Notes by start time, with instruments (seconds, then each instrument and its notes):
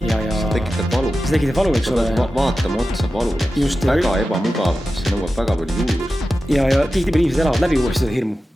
Already playing: ambient pad F3, string section F4 C5 F5
0.10 kick, clap, closed hi-hat
0.20 analog synth bass F1, acid bass F4
0.31 analog synth bass F1, open hi-hat
0.41 analog synth bass F1, closed hi-hat
0.51 acid bass F3, kick, closed hi-hat
0.62 analog synth bass F2
0.72 analog synth bass F2, acid bass F3, clap, open hi-hat
0.82 analog synth bass F2, acid bass F3, closed hi-hat
0.93 acid bass C4, kick, clap, closed hi-hat
1.03 analog synth bass G1, acid bass F4
1.13 analog synth bass G1, acid bass G4, open hi-hat
1.24 analog synth bass G1, acid bass D#3, closed hi-hat
1.34 acid bass F3, kick, closed hi-hat, riser
1.44 analog synth bass F1
1.55 analog synth bass D#1, acid bass F3, open hi-hat
1.65 analog synth bass F1, closed hi-hat
1.75 kick, clap, closed hi-hat
1.86 analog synth bass F1, acid bass F4
1.96 analog synth bass F1, open hi-hat
2.06 analog synth bass F1, closed hi-hat
2.17 acid bass F3, kick, closed hi-hat
2.27 analog synth bass F1
2.38 analog synth bass F1, acid bass F3, open hi-hat
2.48 analog synth bass F1, acid bass F3, closed hi-hat
2.58 acid bass C4, kick, clap, closed hi-hat
2.69 analog synth bass F1, acid bass F4
2.79 analog synth bass F1, acid bass G4, open hi-hat
2.89 analog synth bass F1, acid bass D#3, closed hi-hat
3.00 acid bass F3, kick, closed hi-hat
3.10 analog synth bass F1
3.20 analog synth bass D#1, acid bass F3, open hi-hat
3.31 analog synth bass F1, closed hi-hat
3.41 kick, clap, closed hi-hat
3.51 analog synth bass F1, acid bass F4
3.62 analog synth bass F1, open hi-hat
3.72 analog synth bass F1, closed hi-hat
3.82 acid bass F3, kick, closed hi-hat
3.93 analog synth bass F2
4.03 analog synth bass F1, acid bass C4, clap, open hi-hat
4.13 analog synth bass F1, acid bass F3, closed hi-hat
4.24 acid bass C4
4.34 acid bass F3, snare
4.44 acid bass F3, snare
4.55 acid bass F3, snare
4.65 acid bass F3, ambient pad F3, kick, closed hi-hat, crash, impact
4.75 analog synth bass F1, closed hi-hat
4.86 analog synth bass D#1, acid bass F3, open hi-hat
4.96 analog synth bass F1, closed hi-hat
5.07 kick, clap, closed hi-hat
5.17 analog synth bass F1, acid bass F4, closed hi-hat
5.27 analog synth bass F1, open hi-hat
5.38 analog synth bass F1, closed hi-hat
5.48 acid bass F3, kick, closed hi-hat
5.58 analog synth bass F1, closed hi-hat
5.69 analog synth bass F1, acid bass F3, open hi-hat
5.79 analog synth bass F1, acid bass F3, clap, closed hi-hat
5.89 acid bass C4, kick, clap, closed hi-hat
5.94 closed hi-hat
6.00 analog synth bass F1, acid bass F4, closed hi-hat
6.10 analog synth bass F1, acid bass G4, open hi-hat
6.20 analog synth bass F1, acid bass D#3, closed hi-hat
6.31 acid bass F3, kick, closed hi-hat
6.41 analog synth bass F1, closed hi-hat
6.51 analog synth bass D#1, acid bass F3, open hi-hat
6.62 analog synth bass F1, closed hi-hat
6.72 kick, clap, closed hi-hat
6.82 analog synth bass F1, acid bass F4, closed hi-hat
6.93 analog synth bass F1, clap, open hi-hat
7.03 analog synth bass F1
7.13 acid bass F3, kick, closed hi-hat
7.24 analog synth bass F1, closed hi-hat
7.34 analog synth bass F1, acid bass F3, open hi-hat
7.44 analog synth bass F1, acid bass F3, closed hi-hat
7.55 acid bass C4, kick, clap, closed hi-hat
7.60 closed hi-hat
7.65 analog synth bass D#1, acid bass F4, closed hi-hat
7.75 analog synth bass D#1, acid bass G4, open hi-hat
7.86 analog synth bass D#1, acid bass D#3, closed hi-hat
7.96 acid bass F3, kick, closed hi-hat
8.07 analog synth bass F1, closed hi-hat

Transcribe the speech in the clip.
ja, ja see tekitab valu. see tekitab valu, eks sa ole pead. va vaatama otsa valule, see Just, on ja- väga ebamugav, see nõuab väga palju julgust. ja, ja tihtipeale inimesed elavad läbi uuesti seda hirmu,